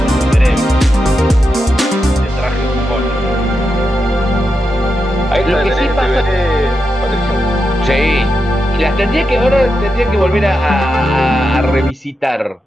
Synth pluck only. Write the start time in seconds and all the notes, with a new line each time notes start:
0.08 D4
0.33 G3
0.45 G4
0.57 A#3
0.94 G3
1.06 G4
1.18 A#4
1.30 A#4
1.43 G4
1.54 A#3
1.79 D4
1.92 G3
2.03 D4
10.08 G3
10.21 G4
10.33 A3
10.70 G3
10.81 G4
10.94 A4
11.06 A4
11.18 G4
11.30 A3
11.54 D4
11.67 G3
11.79 D4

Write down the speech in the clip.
los superhéroes, porque tipo es un chabón de, traje con. ¿Ahí está, que sí pasa... Patricio? Sí, las tendría que, ahora tendría que volver a, revisitar.